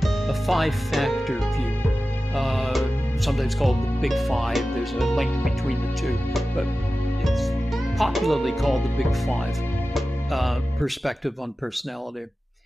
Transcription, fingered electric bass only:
\new Staff \with { instrumentName = "Fingered electric bass" } { \clef bass \time 4/4 \key aes \major \tempo 4 = 66 aes,,4. aes,,8 aes,,4 c,8 aes,,8 | bes,,4. c,8 bes,,4 bes,,8 aes,,8 | bes,,4. bes,,8 bes,,4 des,8 des,8 | }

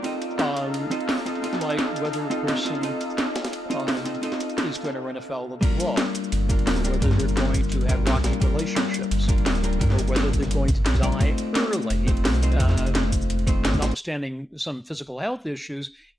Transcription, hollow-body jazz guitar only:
\new Staff \with { instrumentName = "Hollow-body jazz guitar" } { \time 4/4 \key g \minor \tempo 4 = 172 <c' ees' f' a' ees''>2~ <c' ees' f' a' ees''>8 <c' ees' f' a' ees''>4 <c' ees' f' a' ees''>8 | <c' ees' f' a' ees''>2~ <c' ees' f' a' ees''>8 <c' ees' f' a' ees''>4 <c' ees' f' a' ees''>8 | <c' ees' f' a' ees''>2~ <c' ees' f' a' ees''>8 <c' ees' f' a' ees''>4 <c' ees' f' a' ees''>8 | <c' ees' f' a' ees''>2 r2 |
<g bes d' f' bes'>2~ <g bes d' f' bes'>8 <g bes d' f' bes'>4 <g bes d' f' bes'>8 | <g bes d' f' bes'>2~ <g bes d' f' bes'>8 <g bes d' f' bes'>4 <g bes d' f' bes'>8 | <g bes d' f' bes'>2~ <g bes d' f' bes'>8 <g bes d' f' bes'>4 <g bes d' f' bes'>8 | <g bes d' f' bes'>2~ <g bes d' f' bes'>8 r4 <g bes d' f' d''>8 |
<a c' ees' f' c''>2~ <a c' ees' f' c''>8 <a c' ees' f' c''>4 <a c' ees' f' c''>8 | <a c' ees' f' c''>2~ <a c' ees' f' c''>8 <a c' ees' f' c''>4 <a c' ees' f' c''>8 | }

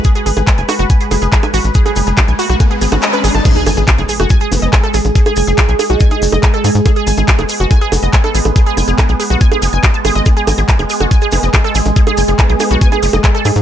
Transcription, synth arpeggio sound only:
\new Staff \with { instrumentName = "Synth arpeggio sound" } { \time 4/4 \key gis \phrygian \tempo 4 = 141 gis'16 gis'16 gis'16 gis'16 r16 gis''16 fis'16 fis'16 gis''16 gis'16 gis'16 gis'16 gis'16 gis''16 fis'16 r16 | gis'16 gis'16 gis'16 gis'16 r16 gis''16 fis'16 fis'16 gis''16 gis'16 gis'16 fis'16 dis''16 b'16 gis'16 a''16 | gis'16 gis'16 gis''16 gis'16 gis''16 gis'16 gis'16 fis'16 gis''16 gis'16 r16 dis''16 gis''16 a'16 gis'16 r16 | gis'16 gis'16 gis''16 gis'16 gis''16 gis'16 gis'16 fis'16 gis''16 gis'16 r16 dis''16 gis''16 a'16 gis'16 r16 |
gis'16 gis'16 gis''16 gis'16 gis''16 gis'16 gis'16 fis'16 gis''16 gis'16 r16 dis''16 gis''16 a'16 gis'16 r16 | gis'16 gis'16 gis''16 gis'16 gis''16 gis'16 gis'16 fis'16 gis''16 gis'16 gis'16 gis''16 dis''16 a''16 gis'16 dis''16 | gis'16 gis'16 gis''16 gis'16 gis''16 gis'16 gis'16 fis'16 gis''16 gis'16 gis'16 dis''16 gis''16 a'16 gis'16 r16 | gis'16 gis'16 gis''16 gis'16 gis''16 gis'16 gis'16 fis'16 gis''16 gis'16 gis'16 dis''16 gis''16 a'16 gis'16 r16 | }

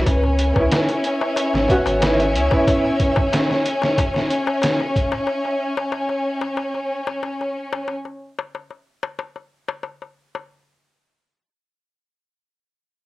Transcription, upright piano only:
\new Staff \with { instrumentName = "Upright piano" } { \time 4/4 \key cis \minor \tempo 4 = 92 r8. <b cis' e'>4.~ <b cis' e'>16 <b cis' fis'>8 <b cis' e'>8. <b cis' e'>16~ | <b cis' e'>8 r2. r8 | r1 | r1 |
r1 | }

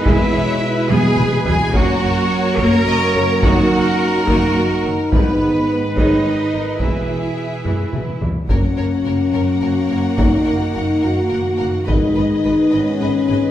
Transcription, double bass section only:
\new Staff \with { instrumentName = "Double bass section" } { \clef bass \time 6/8 \key gis \minor \tempo 4. = 71 e,,8 e,,8 r8 e,,8 e,,8 e,,8 | fis,,8 fis,,8 r8 fis,,8 fis,,8 fis,,8 | fis,,8 fis,,8 r8 fis,,8 fis,,8 fis,,8 | gis,,8 gis,,8 r8 gis,,8 gis,,8 gis,,8 |
e,,8 e,,8 r8 e,,8 e,,8 e,,8 | fis,,8 fis,,8 fis,,8 fis,,8 fis,,8 fis,,8 | fis,,8 fis,,8 fis,,8 fis,,8 fis,,8 fis,,8 | gis,,8 gis,,8 gis,,8 gis,,8 gis,,8 gis,,8 | }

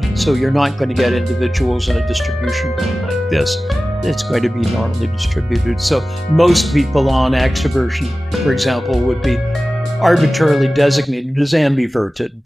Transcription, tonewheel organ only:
\new Staff \with { instrumentName = "Tonewheel organ" } { \time 12/8 \key aes \mixolydian \tempo 4. = 65 <aes c' ees' ges'>1. | <bes c' ees' ges'>1. | <g f' g' des''>1. | }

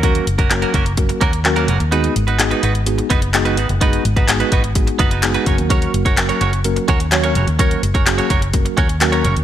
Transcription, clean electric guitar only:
\new Staff \with { instrumentName = "Clean electric guitar" } { \time 4/4 \key fis \mixolydian \tempo 4 = 127 <ais cis' fis' ais'>8 r16 <ais cis' fis' ais'>16 r16 <ais cis' fis' ais'>16 <ais cis' fis' ais'>16 r8. <ais cis' fis' ais'>16 r8 <ais cis' fis' ais'>16 <ais cis' fis' ais'>16 r16 | <b dis' fis' b'>8 r16 <b dis' fis' b'>16 r16 <b dis' fis' b'>16 <b dis' fis' b'>16 r8. <b dis' fis' b'>16 r8 <b dis' fis' b'>16 <b dis' fis' b'>16 r16 | <b dis' fis' b'>8 r16 <b dis' fis' b'>16 r16 <b dis' fis' b'>16 <b dis' fis' b'>16 r8. <b dis' fis' b'>16 <b dis' fis' b'>16 r16 <b dis' fis' b'>16 <cis' fis' ais' cis''>16 r16 | <cis' fis' ais' cis''>8 r16 <cis' fis' ais' cis''>16 r16 <cis' fis' ais' cis''>16 <cis' fis' ais' cis''>16 r8. <cis' fis' ais' cis''>16 r8 <cis' fis' ais' cis''>16 <cis' fis' ais' cis''>16 r16 |
<cis' fis' ais' cis''>8 r16 <cis' fis' ais' cis''>16 r16 <cis' fis' ais' cis''>16 <cis' fis' ais' cis''>16 r8. <cis' fis' ais' cis''>16 r8 <cis' fis' ais' cis''>16 <cis' fis' ais' cis''>16 r16 | }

